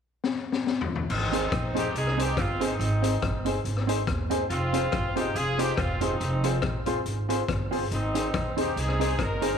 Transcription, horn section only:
1.10 C4 D#4
1.77 D#4 G4
1.96 D#4 G#4
2.19 D#4 G4
2.39 C4 F4
2.63 C4 D#4
4.50 C4 F4
5.17 D#4 G4
5.36 F4 G#4
5.59 D#4 G4
5.79 C4 F4
6.02 C4 D#4
7.93 C4 D#4
8.59 D#4 G4
8.78 D#4 G#4
9.20 D#4 A#4

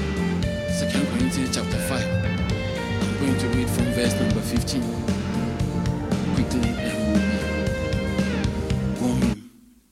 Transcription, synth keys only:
Already playing: F3 A#3 D4 A4 A#4
0.16 F3 A3 C4 A4
1.08 F3 A3 C4 A4
1.20 F3 A3 C4 A4
1.60 F3 A3 C4 A4
2.49 F3 A#3 D4 G4
3.27 F3 A#3 D4 G4
3.67 F3 A#3 D4 G4
3.78 F3 A#3 D4 G4
4.18 F3 A#3 D4 G4
4.30 F3 A#3 D4 A4
5.33 F3 A#3 D4 A4
5.74 F3 A#3 D4 A4
5.85 F3 A#3 D4 A4 A#5
6.00 G5
6.11 F5
6.25 F3 A#3 D4 A4
6.37 G3 C4 D#4 A#4 F5
7.40 G3 C4 D#4 A#4
7.81 G3 C4 D#4 A#4
7.92 G3 C4 D#4 A#4
8.32 G3 C4 D#4 A#4
8.70 G3 C4 D#4 A#4

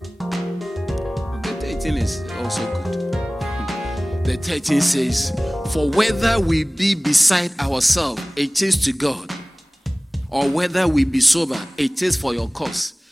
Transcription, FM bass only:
0.20 F3
0.33 F3
0.76 F2
0.89 G1
1.17 C2
1.60 A#1
1.73 D#1
1.88 E1
2.01 F2
2.45 G#2
2.73 F2
2.85 F3
3.13 A#1
3.41 C2
3.85 A#1
3.97 F2
4.13 E2
4.25 F2
4.69 F3
4.81 F3
5.25 F2
5.37 G1
5.65 C2
6.09 A#1
6.21 D#1
6.37 E1

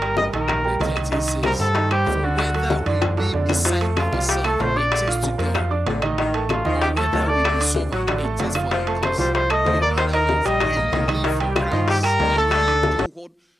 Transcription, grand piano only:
0.02 G3 G4 A#4
0.18 G3 G4 A#4
0.34 D#3 D#4 D#5
0.65 G3 G4 A#4
0.81 D#3 D#4 D#5
1.12 D#3 D#4 D#5
1.44 G3 G4 C5
1.75 D#3 D#4 D#5
1.91 G3 G4 C5
2.23 D3 D4 D5
2.55 F#3 F#4 A4
2.70 F#3 F#4 A4
2.86 D3 D4 D5
3.18 F#3 F#4 A4
3.34 D3 D4 D5
3.65 F3 F4 F5
3.81 A3 A4 A5
4.13 F3 F4 F5
4.44 A3 A4 A5
4.76 D4 D5 D6
5.07 F4 F5 F6
5.38 A#3 A#4 A#5
5.54 F3 F4 F5
5.70 D4 D5 D6
6.02 D#3 D#4 D#5
6.19 D#3 D#4 D#5
6.34 A3 A4 A5
6.65 D#3 D#4 D#5
6.97 A3 A4 A5
7.29 A3 A4 A5
7.60 D4 D5 D6
7.92 F#3 F#4 F#5
8.08 D3 D4 D5
8.24 A3 A4 A5
8.55 F3 F4 F5
8.71 F3 F4 F5
8.87 A3 A4 A5
9.19 F3 F4 F5
9.50 A3 A4 A5
9.82 A#3 A#4 A#5
10.13 D#4 D#5 D#6
10.45 G3 G4 G5
10.60 D#3 D#4 D#5
10.76 A#3 A#4 A#5
11.08 D#3 D#4 D#5
11.24 D#3 D#4 D#5
11.40 G3 G4 G5
11.71 D#3 D#4 D#5
12.03 G3 G4 G5
12.36 A3 A4 A5
12.67 D4 D5 D6
12.99 F#3 F#4 F#5

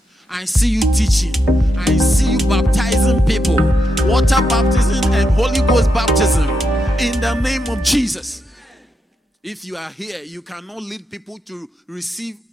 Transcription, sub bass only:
0.81 C2
1.34 C2
1.47 C2
1.87 C2
2.00 C2
2.39 A#1
2.92 C2
3.45 C2
3.58 C2
3.97 C2
4.11 C2
4.50 A#1
5.03 C2
5.55 C2
5.68 C2
6.08 C2
6.21 C2
6.60 A#1
7.13 C2
7.66 C2
7.79 C2
8.18 C2
8.32 C2
8.71 A#1

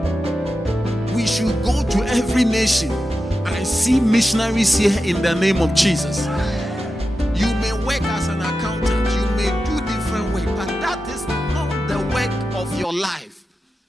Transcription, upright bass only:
0.03 E2
0.45 A1
0.65 A1
1.47 C2
1.67 C2
1.87 G1
2.08 G1
2.29 C2
3.10 G2
3.30 G2
3.51 E2
3.72 E2
3.92 C2
4.73 E2
4.94 E2
5.15 C#2
5.35 C#2
5.55 D2
6.37 A1
6.58 E2
6.99 A1
7.19 A1
8.01 E2
8.21 E2
8.62 A1
8.83 A1
9.64 A1
9.85 A1
10.05 D2
10.25 A1
10.46 G1
11.28 D2
11.48 D2
11.89 G1
12.10 A1

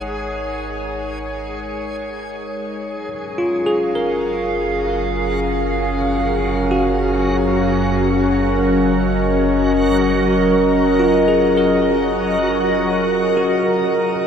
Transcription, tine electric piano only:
3.38 F4
3.66 G#4
3.95 A#4
6.71 F#4
10.99 F4
11.28 G#4
11.57 A#4
13.37 F#4

